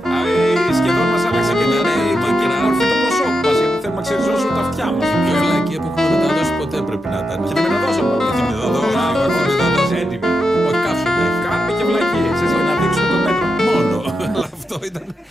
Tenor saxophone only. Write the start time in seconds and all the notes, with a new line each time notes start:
0.05 F4
0.25 A4
0.56 F4
0.69 D#4
0.88 F4
1.33 F4
1.54 G#4
1.84 F4
1.98 E4
2.16 F4
2.60 F#4
2.80 A#4
3.11 F#4
3.24 F4
3.44 A4
4.06 C#4
4.39 C4
5.02 D#4
5.34 D4
5.98 E4
6.29 D#4
7.56 E4
7.69 F4
7.87 E4
8.01 C#4
8.20 C4
8.32 B3
8.51 D3
8.65 F3
8.82 A3
8.95 A#3
9.15 C#4
9.29 F4
9.46 G#4
9.59 A#4
9.77 C#5
10.23 F4
10.41 A4
10.73 F4
10.87 D#4
11.06 F4
11.51 F4
11.69 G#4
12.01 F4
12.14 E4
12.32 F4
12.79 F#4
12.97 A#4
13.28 F#4
13.42 F4
13.59 A4